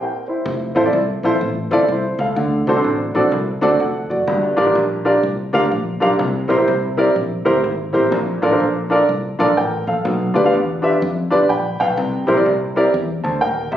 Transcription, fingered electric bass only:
0.45 0.71 F1 loud
0.76 0.90 A1 medium
0.93 1.19 C2 medium
1.23 1.38 A#1 medium
1.41 1.67 A1 medium
1.71 1.86 G1 medium
1.88 2.14 C2 medium
2.19 2.34 C#2 loud
2.36 2.62 D2 loud
2.67 2.82 C2 medium
2.84 3.10 A1 medium
3.15 3.30 A#1 medium
3.32 3.58 C2 loud
3.63 3.78 D2 loud
3.80 4.06 F1 medium
4.11 4.26 F#1 medium
4.27 4.54 G1 loud
4.58 4.73 A1 medium
4.75 5.16 A#1 loud
5.23 5.50 C2 loud
5.54 5.69 D2 medium
5.72 5.98 A#1 medium
6.02 6.17 B1 loud
6.19 6.45 C2 loud
6.50 6.65 A#1 medium
6.68 7.09 C2 loud
7.16 7.42 A#1 medium
7.46 7.61 D2 medium
7.64 7.90 G#1 medium
7.95 8.10 A1 medium
8.12 8.38 A#1 loud
8.42 8.58 A1 medium
8.60 9.01 A#1 medium
9.09 9.35 C2 medium
9.40 9.54 A#1 loud
9.57 9.83 A1 loud
9.87 10.02 A#1 medium
10.05 10.31 B1 loud
10.36 10.51 D2 loud
10.54 10.94 E2 medium
11.02 11.28 F2 loud
11.32 11.47 G1 medium
11.49 11.75 A#1 medium
11.80 11.95 B1 medium
11.97 12.23 C2 loud
12.28 12.43 A#1 medium
12.46 12.87 C2 medium
12.94 13.20 E2 loud
13.24 13.39 D2 medium
13.42 13.68 D#1 medium
13.72 13.76 E1 loud

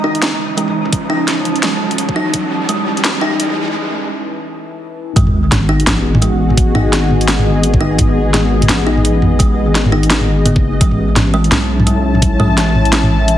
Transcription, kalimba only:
0.04 0.21 D#4 loud
0.57 0.74 G#3 medium
1.10 1.27 D#4 medium
1.63 1.80 G#3 medium
2.16 2.33 D#4 loud
2.69 2.86 G#3 medium
3.21 3.39 D#4 loud
5.16 5.33 G#3 medium
5.69 5.86 D#4 loud
6.22 6.39 G#3 medium
6.75 6.92 D#4 loud
7.28 7.45 G#3 medium
7.81 7.98 D#4 loud
8.34 8.51 G#3 medium
8.87 9.04 D#4 loud
9.39 9.56 G#3 medium
9.92 10.09 D#4 loud
10.45 10.62 B3 medium
10.81 10.98 G#3 medium
11.34 11.85 G#3 loud
11.87 12.04 G#3 medium
12.40 12.91 G#3 loud
12.93 13.09 G#3 medium

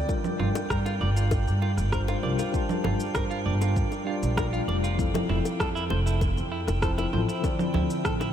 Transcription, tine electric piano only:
0.00 0.11 D3 medium
0.00 0.11 C4 medium
0.00 0.10 F4 medium
0.00 0.11 G5 medium
0.07 1.88 G3 medium
0.07 1.89 D4 medium
0.07 1.90 F4 medium
0.12 1.90 A#4 medium
1.91 2.19 G3 medium
1.91 2.20 D4 medium
1.91 2.20 F4 medium
1.91 2.20 C5 medium
2.23 2.50 G3 medium
2.23 2.50 D4 medium
2.23 2.51 F4 medium
2.23 2.51 A#4 medium
2.52 4.02 G3 medium
2.52 4.03 D4 medium
2.52 4.04 F4 medium
2.56 4.05 A5 medium
4.05 4.94 G3 medium
4.05 4.95 D4 medium
4.05 4.96 F4 medium
4.10 4.97 D5 medium
4.96 6.78 F3 medium
4.96 6.79 C4 medium
4.96 6.79 E4 medium
5.01 6.80 A4 medium
6.81 7.09 F3 medium
6.81 7.09 C4 medium
6.81 7.10 E4 medium
6.81 7.10 C5 medium
7.12 7.40 F3 medium
7.12 7.40 C4 medium
7.12 7.40 E4 medium
7.12 7.41 A4 medium
7.42 8.33 D3 medium
7.42 8.33 F3 medium
7.42 8.33 C4 medium
7.46 8.33 D5 medium

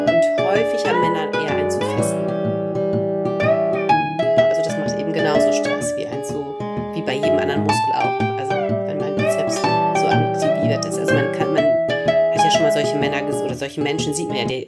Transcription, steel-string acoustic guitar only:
0.06 0.50 E2 medium
0.39 1.33 G#4 medium
0.55 0.99 E2 medium
0.86 1.96 G#3 medium
1.02 1.46 E2 medium
1.34 1.96 G#4 medium
1.49 1.80 F#2 medium
1.81 1.97 G#2 medium
1.97 2.41 A2 medium
1.97 5.38 E3 medium
1.97 2.74 G3 medium
1.97 3.42 C#4 medium
1.97 2.27 G4 medium
2.28 3.24 G4 medium
2.45 2.89 A2 medium
2.75 3.89 G3 medium
2.93 3.37 A2 medium
3.25 3.72 G4 medium
3.42 3.86 A2 medium
3.42 3.88 C#4 medium
3.73 3.87 G4 medium
3.90 4.34 E2 medium
4.22 5.17 G#4 medium
4.37 4.82 E2 medium
4.69 5.79 G#3 medium
4.86 5.30 E2 medium
5.20 5.64 G#4 medium
5.35 5.78 E2 medium
5.35 5.80 D4 medium
5.65 5.80 G#4 medium
5.81 6.25 E2 medium
6.12 7.07 G#4 medium
6.29 6.74 E2 medium
6.60 7.71 G#3 medium
6.77 7.21 E2 medium
7.08 7.71 G#4 medium
7.24 7.55 F#2 medium
7.56 7.73 G#2 medium
7.72 8.17 A2 medium
8.04 8.99 G4 medium
8.20 8.65 A2 medium
8.51 9.64 G3 medium
8.69 9.14 A2 medium
9.00 9.47 G4 medium
9.17 9.62 A2 medium
9.17 9.63 C#4 medium
9.47 9.56 E4 medium
9.56 9.65 G4 medium
9.63 10.09 A#2 medium
9.63 13.04 E3 medium
9.63 10.44 G3 medium
9.63 11.09 C#4 medium
9.63 9.94 G4 medium
9.95 10.92 G4 medium
10.13 10.57 A#2 medium
10.45 11.58 G3 medium
10.63 11.07 A#2 medium
10.93 11.39 G4 medium
11.10 11.54 A#2 medium
11.10 11.56 C#4 medium
11.41 11.55 G4 medium
11.58 12.02 E2 medium
11.88 12.82 G#4 medium
12.06 12.50 E2 medium
12.36 13.47 G#3 medium
12.54 12.98 E2 medium
12.84 13.31 G#4 medium
13.01 13.46 E2 medium
13.01 13.47 D4 medium
13.32 13.47 G#4 medium
13.49 13.94 E2 medium
13.81 14.51 G#4 medium
13.98 14.42 E2 medium
14.30 14.51 G#3 medium
14.45 14.51 E2 medium

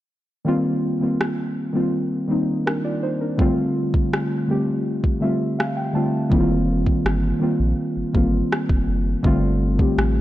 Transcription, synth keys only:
0.45 0.84 D#3 loud
0.45 0.84 G3 medium
0.45 0.85 A#3 medium
0.45 0.85 C4 medium
0.45 0.86 F4 loud
1.00 1.52 D#3 medium
1.00 1.52 G3 medium
1.00 1.53 A#3 medium
1.00 1.53 C4 medium
1.00 1.54 F4 medium
1.73 2.12 D#3 medium
1.73 2.13 G3 medium
1.73 2.13 A#3 medium
1.73 2.14 C4 medium
1.73 2.14 F4 medium
2.28 3.06 D#3 medium
2.28 3.06 G3 medium
2.28 3.07 A#3 medium
2.28 3.07 C4 medium
2.28 2.67 D#4 medium
2.66 2.84 D4 soft
2.66 2.83 A#4 medium
2.84 3.02 F4 medium
2.84 3.02 D5 medium
3.03 3.20 D#4 medium
3.03 3.20 C5 medium
3.21 3.56 D4 medium
3.21 3.56 A#4 medium
3.37 4.15 D3 loud
3.37 4.16 G3 medium
3.37 4.16 A3 medium
3.37 4.17 C4 medium
3.37 4.17 F4 loud
4.47 4.99 D3 medium
4.47 5.00 G3 medium
4.47 5.00 A3 medium
4.47 5.01 C4 medium
4.47 5.01 G4 medium
5.20 5.72 D3 medium
5.20 5.73 G3 medium
5.20 5.73 A3 medium
5.20 5.74 C4 medium
5.20 5.74 F4 medium
5.20 5.56 E5 medium
5.59 5.76 F5 medium
5.77 5.94 G5 medium
5.93 6.20 D3 medium
5.93 6.20 G3 medium
5.93 6.21 A3 medium
5.93 6.21 C4 medium
5.93 6.22 F4 medium
5.93 6.29 A5 medium
6.30 7.08 D#3 loud
6.30 7.08 G3 medium
6.30 7.09 A#3 medium
6.30 7.09 C4 medium
6.30 6.39 E4 medium
6.40 7.13 F4 loud
7.40 7.92 D#3 medium
7.40 7.92 G3 medium
7.40 7.93 A#3 medium
7.40 7.93 C4 medium
7.40 7.94 F4 medium
8.13 8.91 D#3 medium
8.13 8.91 G3 medium
8.13 8.92 A#3 medium
8.13 8.92 C4 medium
8.13 8.93 F4 medium
9.23 9.62 D3 loud
9.23 9.63 G3 medium
9.23 9.63 A3 medium
9.23 9.63 C4 medium
9.23 9.64 F4 loud
9.78 10.21 D3 medium
9.78 10.21 G3 medium
9.78 10.21 A3 medium
9.78 10.21 C4 medium
9.78 10.21 G4 medium

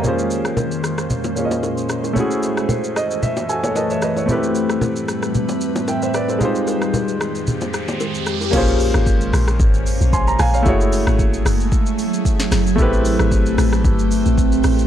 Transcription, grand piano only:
0.00 1.33 A#3 medium
0.00 1.34 C#4 medium
0.00 0.18 D5 soft
0.00 0.18 F5 medium
0.05 1.34 F4 medium
0.05 1.35 G#4 medium
0.05 1.36 C5 medium
1.35 2.16 A#3 medium
1.35 2.14 C#4 medium
1.35 2.17 F4 soft
1.35 2.17 G#4 soft
1.35 1.45 C#5 soft
1.45 2.20 D#5 medium
2.13 4.23 A3 medium
2.13 4.24 C#4 medium
2.13 4.25 E4 medium
2.18 3.47 F#4 medium
2.18 3.48 G#4 medium
2.96 3.21 D#5 medium
3.23 3.47 E5 medium
3.49 3.63 F#4 medium
3.49 3.63 A4 medium
3.49 3.74 G#5 medium
3.64 3.76 A4 medium
3.64 3.75 C#5 medium
3.76 3.90 B4 medium
3.76 3.90 D#5 medium
3.76 4.25 A5 medium
3.91 4.02 C#5 medium
3.91 4.02 E5 medium
4.03 4.17 B4 medium
4.03 4.16 D#5 medium
4.17 4.43 A4 soft
4.17 4.42 C#5 medium
4.26 6.36 A3 medium
4.26 6.37 C4 medium
4.26 6.37 E4 medium
4.31 6.38 G4 medium
4.31 5.87 B4 medium
5.88 6.01 E5 medium
5.88 6.02 G5 medium
6.03 6.14 C5 medium
6.03 6.14 E5 medium
6.15 6.29 B4 medium
6.15 6.29 D5 medium
6.30 6.55 A4 soft
6.30 6.43 C5 medium
6.38 8.48 G#3 medium
6.38 8.49 D#4 medium
6.38 8.50 F4 medium
6.43 8.51 G4 medium
6.43 8.51 C5 medium
8.51 10.34 A#3 medium
8.51 10.35 C#4 medium
8.51 10.36 F4 medium
8.56 10.37 G#4 medium
8.56 10.12 C5 medium
10.13 10.27 G#5 medium
10.13 10.27 C6 medium
10.28 10.39 A#5 medium
10.39 10.52 F5 medium
10.39 10.53 G#5 medium
10.54 10.68 C#5 medium
10.54 10.79 F5 medium
10.63 12.73 A3 medium
10.63 12.73 E4 medium
10.63 12.74 F#4 medium
10.68 12.75 G#4 medium
10.68 12.76 C#5 medium
12.76 14.85 A3 medium
12.76 12.85 B3 medium
12.76 14.87 E4 medium
12.80 14.87 C4 medium
12.80 14.87 G4 medium
12.80 14.87 B4 medium

